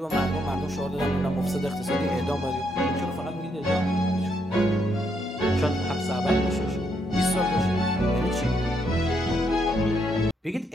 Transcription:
0.10 F#1 F#2 A3 C#4 F#4 C#5 F#5, triangle
0.32 A3 G#5
0.55 C#4
0.76 A3 A5
0.99 F#1 F#2 B3 D4 G#4 B4 D5
1.21 B3
1.43 D4 F#5
1.65 B3
1.86 F1 F2 B3 C#4 G#4 C#5 G#5
2.09 B3
2.31 C#4
2.54 B3
2.76 F1 F2 B3 C#4 G#4 C#5
2.98 F3
3.20 C#4
3.42 B3
3.64 F#1 F#2 A3 C#4 A4 C#5 F#5
3.85 A3 G#5
4.08 C#4
4.29 A3 A5
4.51 G#1 G#2 G#3 F4 B4 C#5
4.74 B3
4.95 F4 F5
5.18 B3
5.39 F#1 F#2 A3 F#4 A4 C#5 F#5
5.62 A3
5.83 F#4
6.05 A3
6.27 C#2 C#3 A3 F#4 A4 C#5
6.49 A3
6.70 F#4
6.91 A3
7.13 F#1 F#2 F#3 F#4 C#5 F#5
7.35 A3 C#4 A4 F#5 G#5
7.56 F#1 F#2 F#3 F#4 C#5
7.76 A3 C#4 A4 F#5 A5
7.99 B1 B2 A3 F#4 B4 D5
8.20 A3 B3 D4 A4 D5
8.42 B1 B2 A3 F#4 B4 F#5
8.64 A3 B3 D4 A4 D5
8.86 E1 E2 E3 G#3 E4 B4 E5
9.07 B3 E4 G#4 E5 F#5
9.29 E1 E2 G#3 E4 B4
9.50 B3 E4 G#4 E5 G#5
9.71 A1 A2 G#3 E4 A4 C#5
9.94 A3 C#4 G#4 E5
10.14 A1 A2 G#3 E4 A4 C#5 E5

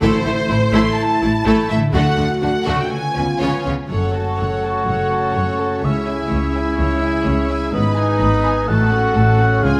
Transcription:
Already playing: A2 A3 E4 A4
0.00 A1 A2 A3 E4 A4 C5
0.24 A1 A2 A3 E4 A4
0.49 A1 A2 A3 E4
0.73 A1 A2 A3 E4 A4 C6
0.97 A5
1.21 A1 A2 A3 E4
1.45 A1 A2 A3 E4 A4
1.70 A1 A2 A3 E4 A4 E5
1.76 D3
1.80 A3
1.85 F#4
1.89 A4
1.93 D2 D3 A3 F#4 A4 F#5
2.17 D2 D3 A3 F#4 A4
2.41 D2 D3 A3 D4 F#4 F#5
2.66 D2 D3 A3 F#4 A4
2.74 C#3
2.79 C#4 G5
2.84 F4
2.88 B3 F4 B4 G#5
3.16 C#2 C#3 B3 C#4 B4
3.39 C#2 C#3 B3 C#4 F4 C#5
3.64 C#2 C#3 B3 C#4 F4 C#5
3.89 F#1 F#2 A3 C#4 F#4 A4 C#5 F#5
4.14 C#4 F#4 A4 A5
4.38 F#1 F#2 A4 C#5 F#5
4.63 F#4 A4 C#5 A5
4.87 F#1 F#2 C#3 A4 C#5 F#5
5.11 C#4 F#4 A4 A5
5.35 F#1 F#2 A4 C#5 F#5
5.59 F#4 A4 C#5 A5
5.82 C#2 C#3 G#3 C#4 E4 G#4 C#5 E5
6.07 C#4 E4 E5 G#5
6.30 C#2 C#4 G#4 C#5 E5
6.55 E4 C#5 E5 G#5
6.78 C#2 G#3 C#4 C#5 E5
7.02 C#4 E4 E5 G#5
7.26 C#2 C#4 G#4 C#5 E5
7.49 E4 C#5 E5 G#5
7.73 G#1 G#2 B3 D#4 B4 D#5 B5
7.96 B3 D#4 G#4 G#5
8.20 G#1 G#2 B3 G#4 B4 B5
8.44 D#4 G#4 B4 G#5
8.68 A1 A2 A3 C#4 F#4 A4 F#5 A5
8.91 A3 C#4 F#4 F#5
9.15 A1 A2 A3 F#4 A4 A5
9.39 C#4 F#4 A4 F#5
9.63 C#2 C#3 G#3 F4 G#4 F5 G#5

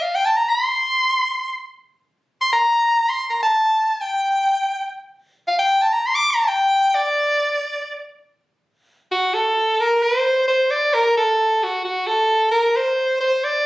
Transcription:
0.02 F5
0.15 G5
0.25 A5
0.37 A#5
0.49 C6
2.41 C6
2.53 A#5
3.09 C6
3.28 A#5 C6
3.43 A5
4.01 G5
5.48 F5
5.59 G5
5.82 A5
5.93 A#5
6.07 C6
6.15 D6
6.31 A#5
6.41 A5
6.48 G5
6.95 D5
9.12 F#4
9.34 A4
9.81 A#4
10.03 C5
10.48 C5
10.70 D5
10.94 A#4
11.17 A4
11.63 F#4
11.85 F#4
12.07 A4
12.51 A#4
12.76 C5
13.20 C5
13.44 D5

